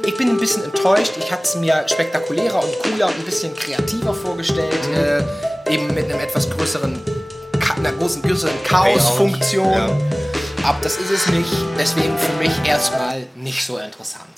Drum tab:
CC |--------------------------------|--------------------------------|--------------------------------|--------------------------------|
HH |x-x-x-x-x-----x-x-x-x-x-x---x---|x-x-x-x-x-x-o-x-x-x-x-x-x---xxxx|x-x-x-x-x-----x-x-x-x-x-x---x---|x-x-x-x-x---o-x-x-x-x-x-x---x---|
CP |----------------x---------------|----------------x---x-----------|----------------x---------------|----------------x---------------|
SD |----------------o---------------|----------------o---o-----------|----------------o---------------|----------------o---------------|
BD |--------------------------------|--------------------------------|o---o-------o-------o---o-------|----o-o-----o-------o-----------|

CC |--------------------------------|--------------------------------|x-------------------------------|
HH |x-x-x-x-x-----x-x-x-x-x-x---x---|x-x-x-x-x-x-o-x-x-x-x-x---------|x-x-x-x-x-x---x-x-x-x-x-xxxxxxx-|
CP |----------------x---------------|----------------x---x-----------|------------x---x---------------|
SD |----------------o---------------|----------------o---o-----------|------------o---o---------------|
BD |o---o-------o-------o---o-------|----o-o-----o-------o-----------|o---o-------o-------o-o---------|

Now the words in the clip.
Ich bin ein bisschen enttäuscht. Ich hatte es mir spektakulärer und cooler und ein bisschen kreativer vorgestellt. Äh, eben mit einem etwas größeren, einer großen, größeren Chaos-Funktion. ja. Aber das ist es nicht. Deswegen für mich erstmal nicht so interessant.